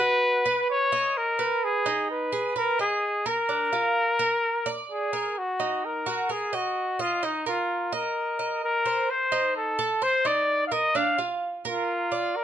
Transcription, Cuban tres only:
0.00 0.44 F#4 medium
0.46 0.91 B4 medium
0.92 1.38 D#5 medium
1.39 1.84 B4 medium
1.86 2.31 D#4 medium
2.32 2.55 G#4 medium
2.56 2.78 B4 medium
2.79 3.25 D#5 medium
3.26 3.48 A#4 medium
3.49 3.72 D4 medium
3.73 4.18 F4 medium
4.19 4.65 A#4 medium
4.66 5.11 D5 medium
5.13 5.35 A#4 medium
5.60 6.05 D#4 medium
6.06 6.29 F#4 medium
6.29 6.52 A#4 medium
6.53 6.98 D#5 medium
6.99 7.22 D#5 medium
7.23 7.45 D#4 medium
7.46 7.91 A#4 medium
7.92 8.38 D#5 medium
8.39 8.84 D#5 medium
8.86 9.31 C5 medium
9.32 9.77 D#4 medium
9.79 10.01 A4 medium
10.02 10.24 C5 medium
10.25 10.70 D#4 medium
10.72 10.94 A#4 medium
10.95 11.18 D4 medium
11.18 11.64 F4 medium
11.65 12.10 A#4 medium
12.12 12.44 D5 medium

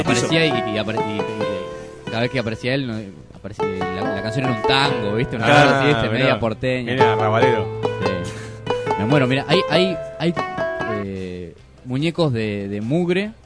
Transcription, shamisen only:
0.07 0.28 F#4 medium
0.29 0.51 E4 medium
0.51 0.94 F#4 medium
0.97 1.18 A4 medium
1.19 1.40 B4 medium
1.41 2.25 C5 medium
3.60 3.80 A4 medium
3.81 4.01 F#4 medium
4.02 4.42 E4 medium
4.44 4.65 F#4 medium
4.64 4.85 A4 medium
4.85 5.68 B4 medium
7.01 7.19 A4 medium
7.19 7.39 F#4 medium
7.42 7.67 A4 medium
7.67 7.80 F#4 medium
7.85 8.03 B4 medium
8.06 8.43 C5 medium
8.70 8.88 B4 medium
8.91 9.09 A4 medium
9.12 9.49 B4 medium
9.53 9.72 C5 medium
9.75 10.13 E5 medium
10.39 10.57 F#4 medium
10.60 10.79 E4 medium
10.81 11.03 F#4 medium

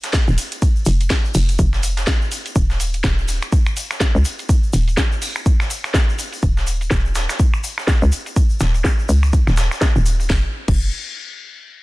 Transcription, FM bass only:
0.28 0.36 D#1 loud
0.86 1.09 F1 loud
1.35 1.57 F1 loud
1.59 2.06 F1 loud
2.56 3.02 D#1 loud
3.04 3.40 D#1 medium
4.15 4.23 C#2 loud
4.73 4.96 D#1 medium
6.43 6.90 D#1 loud
6.91 7.27 D#1 medium
8.02 8.11 C#2 loud
8.61 8.83 D#1 loud
9.09 9.45 C#2 medium
9.47 9.69 D#1 loud
9.96 10.28 D#1 loud
10.30 10.45 F1 medium
10.68 10.91 F1 loud

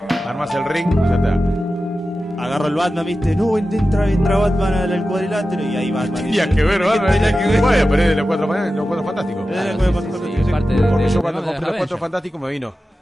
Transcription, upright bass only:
0.91 1.48 F1 loud
3.22 3.35 G1 medium
3.79 4.19 G1 medium
4.19 4.76 F1 loud
6.51 6.64 F1 medium
7.08 7.29 F1 medium
7.49 8.06 G1 loud
9.79 9.93 A1 medium
10.37 10.71 F1 medium
10.77 11.21 G1 loud

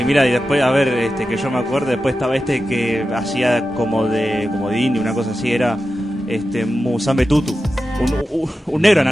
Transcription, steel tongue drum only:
2.43 2.59 D4 medium
2.60 2.71 G3 medium
2.73 2.89 A3 medium
2.89 3.01 D4 medium
3.02 3.18 G3 medium
3.19 3.27 A3 medium
3.32 3.47 D4 medium
3.49 3.61 G3 medium
3.62 3.78 G3 medium
3.79 3.90 A3 medium
3.92 4.07 D4 medium
4.08 4.20 G3 medium
4.21 4.37 A3 medium
4.38 4.49 D4 medium
4.51 4.67 G3 medium
4.68 4.75 A3 medium
4.80 4.96 D4 medium
4.97 5.09 G3 medium
5.10 5.26 G3 medium
5.27 5.39 A3 medium
5.40 5.56 D4 medium
5.57 5.68 G3 medium
5.70 5.86 A3 medium
5.86 5.98 D4 medium
5.99 6.15 G3 medium
6.16 6.23 A3 medium
6.29 6.44 D4 medium
6.46 6.58 G3 medium
6.59 6.75 G3 medium
6.75 6.87 A3 medium
6.89 7.05 D4 medium
7.05 7.17 G3 medium
7.18 7.34 G3 medium
7.35 7.47 A3 medium
7.48 7.64 C4 medium
7.65 7.76 G3 medium
7.77 7.93 A3 medium
7.94 8.06 C4 medium
8.07 8.21 G3 loud

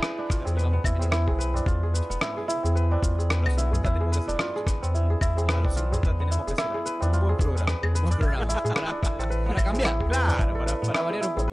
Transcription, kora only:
0.00 0.18 D4 medium
0.00 0.36 E4 loud
0.00 0.45 G#4 medium
0.00 0.56 B4 loud
0.18 1.55 D4 medium
0.30 0.91 F4 medium
0.46 1.00 G#4 medium
0.57 1.38 B4 medium
0.73 2.09 B3 medium
0.85 1.11 E4 medium
1.01 1.27 G#4 medium
1.11 1.73 E4 loud
1.27 1.83 G#4 medium
1.39 1.93 B4 loud
1.55 2.91 D4 medium
1.67 2.27 F4 medium
1.83 2.37 G#4 medium
1.94 2.75 B4 medium
2.10 3.46 B3 medium
2.21 2.48 E4 medium
2.37 2.64 G#4 medium
2.48 3.09 E4 loud
2.65 3.18 G#4 medium
2.75 3.30 B4 loud
2.92 4.27 D4 medium
3.03 3.63 F4 medium
3.19 3.73 G#4 medium
3.30 4.12 B4 medium
3.46 4.82 B3 medium
3.57 3.84 E4 medium
3.73 4.00 G#4 medium
3.84 4.45 E4 loud
4.00 4.55 G#4 medium
4.12 4.66 B4 loud
4.28 5.64 D4 medium
4.39 5.00 F4 medium
4.56 5.10 G#4 medium
4.67 5.49 B4 medium
4.82 6.20 B3 medium
4.94 5.21 E4 medium
5.10 5.37 G#4 medium
5.22 5.82 E4 loud
5.38 5.92 G#4 medium
5.49 6.04 B4 loud
5.65 7.02 D4 medium
5.76 6.37 F4 medium
5.92 6.47 G#4 medium
6.04 6.85 B4 medium
6.20 8.06 B3 medium
6.31 6.58 E4 medium
6.47 6.74 G#4 medium
6.58 7.19 E4 loud
6.74 7.29 G#4 medium
6.86 7.56 B4 loud
7.02 8.70 D4 medium
7.13 8.28 F4 medium
7.29 7.40 G#4 medium
7.41 7.83 G#4 loud
7.57 7.67 B4 medium
7.67 7.94 B4 medium
7.83 8.37 G#4 loud
7.95 8.75 B4 loud
8.11 9.21 D5 medium
8.22 8.48 E4 medium
8.38 8.64 G#4 medium
8.49 9.02 E4 loud
8.65 9.25 G#4 medium
8.76 9.30 B4 loud
8.91 10.27 D4 medium
9.03 9.57 E4 medium
9.19 9.79 A4 medium
9.30 10.11 B4 medium
9.46 10.81 B3 medium
9.57 9.84 E4 medium
9.73 10.00 G#4 medium
9.84 10.38 E4 loud
10.01 10.61 G#4 medium
10.12 10.66 B4 loud
10.28 11.50 D4 medium
10.39 10.93 E4 medium
10.55 11.16 A4 medium
10.66 11.47 B4 medium
10.82 11.50 B3 medium
10.94 11.20 E4 medium
11.10 11.36 G#4 medium
11.21 11.50 E4 medium
11.37 11.50 G#4 medium

